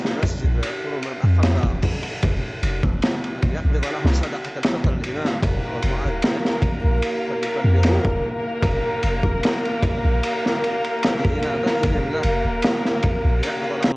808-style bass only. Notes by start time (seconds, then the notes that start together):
0.44 A#1
1.23 F2
1.63 D#1
2.23 F1
2.62 F1
2.83 D#1
3.64 A#1
4.04 C2
5.43 F1
5.83 F1
6.04 D#1
6.84 A#1
7.64 F2
8.05 D#1
8.62 F1
9.03 F1
9.23 D#1
10.04 A#1
11.83 F1
12.24 F1
12.44 D#1
13.24 A#1